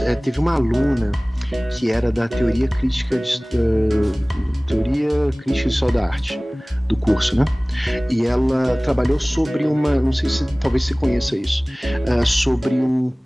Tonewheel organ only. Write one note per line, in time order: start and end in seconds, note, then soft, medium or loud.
0.18 0.26 C#3 medium
0.57 0.66 B2 medium
0.73 0.85 F#3 medium
0.73 0.86 B3 medium
0.73 0.86 D#4 medium
0.96 1.05 B2 medium
1.36 1.45 B2 medium
1.51 1.64 F#3 medium
1.51 1.64 B3 medium
1.51 1.64 D#4 medium
1.76 1.84 B2 medium
2.16 2.24 B2 medium
2.32 2.44 F#3 medium
2.32 2.44 B3 medium
2.32 2.44 D#4 medium
2.56 2.64 B2 medium
2.95 3.03 B2 medium
3.11 3.23 F#3 medium
3.11 3.23 B3 medium
3.11 3.23 D#4 medium
3.34 3.43 B2 medium
3.74 3.82 C#3 medium
3.90 4.02 G#3 medium
3.90 4.02 C#4 medium
3.90 4.02 E4 medium
4.14 4.22 C#3 medium
4.53 4.62 C#3 medium
4.70 4.82 G#3 medium
4.70 4.82 C#4 medium
4.70 4.82 E4 medium
4.94 5.02 C#3 medium
5.34 5.42 C#3 soft
5.49 5.61 G#3 medium
5.49 5.61 C#4 medium
5.49 5.61 E4 medium
5.74 5.81 C#3 medium
6.13 6.21 C#3 medium
6.29 6.41 G#3 medium
6.29 6.41 C#4 medium
6.29 6.41 E4 medium
6.53 6.60 C#3 medium
6.92 7.00 B2 medium
7.08 7.20 F#3 medium
7.08 7.20 B3 medium
7.08 7.20 D#4 medium
7.32 7.40 B2 medium
7.71 7.79 B2 medium
7.88 7.99 F#3 medium
7.88 7.99 B3 medium
7.88 8.00 D#4 medium
8.12 8.19 B2 medium
8.51 8.58 B2 medium
8.66 8.78 F#3 medium
8.66 8.78 B3 medium
8.66 8.78 D#4 medium
8.90 8.98 B2 medium
9.31 9.38 B2 medium
9.47 9.58 F#3 medium
9.47 9.58 B3 medium
9.47 9.58 D#4 medium
9.70 9.77 B2 medium
10.09 10.17 C#3 medium
10.25 10.36 G#3 medium
10.25 10.36 C#4 medium
10.25 10.36 E4 medium
10.48 10.56 C#3 medium
10.87 10.96 C#3 medium
11.04 11.15 G#3 medium
11.04 11.15 C#4 medium
11.04 11.16 E4 medium
11.27 11.35 C#3 medium
11.67 11.75 C#3 medium
11.82 11.94 G#3 medium
11.82 11.95 C#4 medium
11.82 11.95 E4 medium
12.06 12.14 C#3 medium
12.46 12.54 C#3 medium
12.62 12.74 G#3 medium
12.62 12.74 C#4 medium
12.62 12.74 E4 medium
12.86 12.89 C#3 medium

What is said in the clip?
uh, teve uma aluna que era da teoria crítica de, uh, teoria crítica de história da arte do curso, né? E ela trabalhou sobre uma, não sei se talvez você conheça isso, uh, sobre um